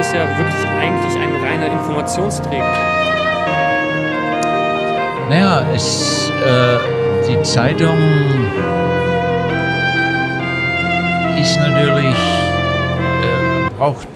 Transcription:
0.00 1.74 C2 medium
0.00 0.13 G2 soft
0.00 0.35 D#3 medium
0.00 0.58 A#3 medium
0.00 0.81 C4 medium
0.00 0.83 G4 medium
0.00 1.02 G4 medium
0.14 1.73 G2 medium
0.36 1.73 D#3 medium
0.59 1.47 A#3 medium
0.82 1.24 C4 medium
0.82 1.51 F4 medium
1.03 1.74 G4 medium
1.26 2.58 C4 medium
1.48 2.36 A#3 medium
1.48 1.71 D#4 medium
1.70 3.49 A#1 medium
1.93 3.49 F2 soft
2.15 3.49 D3 medium
2.37 3.24 A#3 medium
2.59 3.00 C4 medium
2.59 3.48 D#5 loud
2.80 3.49 G#4 medium
3.02 3.49 C4 soft
3.25 4.11 A#3 medium
3.46 5.20 D#2 medium
3.46 4.13 C#5 medium
3.69 5.21 A#2 soft
3.89 5.20 D#3 soft
4.12 4.94 A#3 soft
4.12 4.34 C5 medium
4.32 4.73 F4 medium
4.32 4.99 D#5 medium
4.53 6.20 G4 medium
4.75 5.20 F4 medium
4.95 8.60 A#3 medium
4.95 5.20 C5 medium
5.16 6.83 C2 medium
5.16 6.01 A#4 medium
5.38 7.05 G2 soft
5.59 7.26 D#3 medium
5.81 6.62 C4 medium
6.00 6.41 D4 medium
6.00 6.87 D5 medium
6.21 7.90 G4 medium
6.43 7.68 D4 medium
6.63 7.47 C4 medium
6.85 8.60 C2 medium
6.85 7.70 A#4 medium
7.06 8.60 G2 soft
7.28 8.61 D#3 medium
7.48 8.34 C4 medium
7.70 8.10 D4 medium
7.70 8.38 G#4 medium
7.91 8.60 G4 medium
8.11 8.60 D4 medium
8.35 9.26 C4 soft
8.35 8.59 G4 medium
8.55 12.10 F1 medium
8.55 10.37 F2 medium
8.55 9.51 B4 medium
8.80 10.59 C3 soft
9.02 10.80 F3 soft
9.27 10.16 C4 medium
9.50 9.94 E4 medium
9.50 10.41 G5 loud
9.72 11.45 A4 medium
9.95 11.23 E4 soft
10.17 11.01 C4 medium
10.38 12.11 F2 medium
10.38 11.26 F5 medium
10.60 12.15 C3 soft
10.81 12.15 F3 soft
11.02 11.91 C4 soft
11.24 11.67 E4 medium
11.24 12.12 E5 medium
11.46 13.69 A4 medium
11.69 12.97 E4 medium
11.92 12.77 C4 soft
12.11 13.69 F1 medium
12.11 13.69 F2 medium
12.11 12.97 D5 medium
12.35 13.69 C3 soft
12.57 13.69 A3 soft
12.79 13.63 C4 medium
12.98 13.40 E4 medium
12.98 13.69 C5 medium
13.21 13.69 F#4 medium
13.41 13.69 E4 soft
13.64 13.69 C4 medium

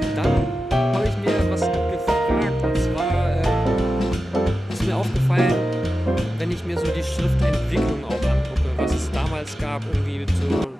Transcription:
0.00 0.35 G#2 medium
0.00 0.22 D#4 medium
0.00 0.22 D#5 medium
0.00 snare soft
0.00 hi-hat pedal medium
0.00 ride medium
0.24 0.35 C#3 medium
0.24 0.35 F#3 medium
0.24 0.36 B3 medium
0.24 0.36 D#4 medium
0.24 0.36 F4 medium
0.24 0.37 A#4 medium
0.24 0.37 C#5 medium
0.24 0.37 F5 medium
0.24 kick medium
0.24 ride medium
0.37 0.57 A2 medium
0.37 0.69 F4 medium
0.37 0.69 F5 medium
0.58 muted upright bass stroke soft
0.71 1.03 B2 medium
0.71 1.24 G4 medium
0.71 1.03 C#5 medium
0.71 1.03 E5 medium
0.71 1.24 G5 loud
0.71 hi-hat pedal soft
0.71 ride medium
0.93 snare soft
0.93 ride medium
1.04 1.38 G#2 medium
1.04 ride medium
1.26 1.58 D#4 medium
1.26 1.59 A#4 medium
1.26 1.58 C5 medium
1.26 1.59 D#5 medium
1.26 snare medium
1.26 ride medium
1.39 1.72 F2 medium
1.39 hi-hat pedal medium
1.62 1.73 F4 medium
1.62 1.73 A#4 medium
1.62 1.73 C5 medium
1.62 1.73 F5 medium
1.62 ride soft
1.73 1.94 D#2 medium
1.73 2.06 F4 medium
1.73 2.06 A#4 medium
1.73 2.06 C5 medium
1.73 2.06 F5 medium
1.73 ride medium
1.95 muted upright bass stroke soft
2.07 2.40 D2 loud
2.07 2.60 A#4 medium
2.07 2.61 D#5 medium
2.07 2.60 F5 medium
2.07 2.60 A#5 loud
2.07 snare soft
2.07 hi-hat pedal medium
2.07 ride medium
2.28 2.40 F3 medium
2.28 2.40 A#3 medium
2.28 2.41 D#4 medium
2.28 2.41 G4 medium
2.28 kick medium
2.40 2.74 C2 medium
2.40 ride medium
2.63 2.95 D#4 medium
2.63 2.96 A#4 medium
2.63 2.95 C5 medium
2.63 2.95 D#5 medium
2.75 2.96 A#1 loud
2.75 hi-hat pedal medium
2.75 ride medium
2.97 3.11 F4 medium
2.97 3.11 F5 medium
2.97 muted upright bass stroke soft
2.97 ride medium
3.10 3.43 F1 medium
3.10 3.43 C5 medium
3.10 3.44 F5 medium
3.14 3.44 F4 medium
3.14 3.44 D5 medium
3.44 3.77 A1 loud
3.44 3.66 A4 medium
3.44 3.77 D#5 medium
3.44 3.98 F5 medium
3.44 3.97 A5 medium
3.44 hi-hat pedal medium
3.44 ride medium
3.65 4.09 G3 medium
3.65 4.10 C4 medium
3.65 4.10 F4 medium
3.65 4.11 A4 medium
3.65 ride soft
3.78 4.11 A#1 medium
3.78 ride medium
4.00 snare medium
4.12 4.45 F2 loud
4.12 hi-hat pedal medium
4.12 ride medium
4.33 4.45 G3 medium
4.33 4.45 C4 medium
4.33 4.46 F4 medium
4.33 4.46 A4 medium
4.33 ride soft
4.46 4.79 G2 loud
4.46 ride medium
4.70 snare medium
4.80 5.13 A2 loud
4.80 hi-hat pedal medium
4.80 ride medium
5.03 snare soft
5.03 ride soft
5.14 5.47 C3 medium
5.14 ride medium
5.37 5.48 F3 medium
5.37 5.48 A#3 medium
5.37 5.49 D#4 medium
5.37 5.50 F4 medium
5.37 5.49 G4 medium
5.37 5.51 F5 medium
5.37 snare medium
5.49 5.82 A#2 medium
5.49 6.03 D#4 medium
5.49 5.82 A#4 medium
5.49 6.03 C5 medium
5.49 6.02 D#5 medium
5.49 hi-hat pedal medium
5.49 ride medium
5.72 ride medium
5.83 6.16 F2 medium
5.83 ride medium
6.06 6.16 G3 medium
6.06 6.17 C4 medium
6.06 6.17 F4 medium
6.06 6.18 C5 medium
6.17 6.50 A2 loud
6.17 hi-hat pedal medium
6.17 ride medium
6.40 ride soft
6.50 6.83 F2 medium
6.50 ride medium
6.76 6.87 A#4 medium
6.84 7.18 D2 medium
6.84 hi-hat pedal medium
6.84 ride medium
6.88 7.39 C5 medium
7.07 ride soft
7.18 7.52 C2 loud
7.18 ride medium
7.40 7.54 D5 medium
7.40 snare soft
7.53 7.87 A#1 loud
7.53 hi-hat pedal medium
7.53 ride medium
7.75 7.87 A3 medium
7.75 7.87 C4 medium
7.75 7.87 D#4 medium
7.75 7.87 F#4 medium
7.75 snare medium
7.87 8.21 D2 medium
7.87 ride medium
8.09 8.22 C5 medium
8.09 snare medium
8.22 8.42 C2 medium
8.22 8.75 D5 medium
8.22 hi-hat pedal medium
8.22 ride medium
8.44 muted upright bass stroke soft
8.44 ride soft
8.56 8.89 D2 loud
8.56 ride medium
8.79 8.90 A3 medium
8.79 8.90 C4 medium
8.79 8.90 D#4 medium
8.79 8.91 F#4 medium
8.79 8.86 D#5 medium
8.90 9.01 D#2 medium
8.90 hi-hat pedal medium
8.90 ride medium
9.01 9.12 D2 medium
9.12 9.23 C2 medium
9.12 snare medium
9.12 ride soft
9.24 9.58 G2 medium
9.24 ride medium
9.47 ride medium
9.59 9.92 A2 medium
9.59 hi-hat pedal medium
9.82 ride soft
9.93 10.26 G2 medium
9.93 ride medium
10.28 10.60 F2 loud
10.28 hi-hat pedal medium
10.28 ride medium
10.39 snare soft
10.50 10.65 E3 medium
10.50 10.65 A3 medium
10.50 10.65 D4 medium
10.50 10.65 F#4 medium
10.50 snare soft
10.50 ride soft
10.61 10.65 E2 medium
10.61 snare soft

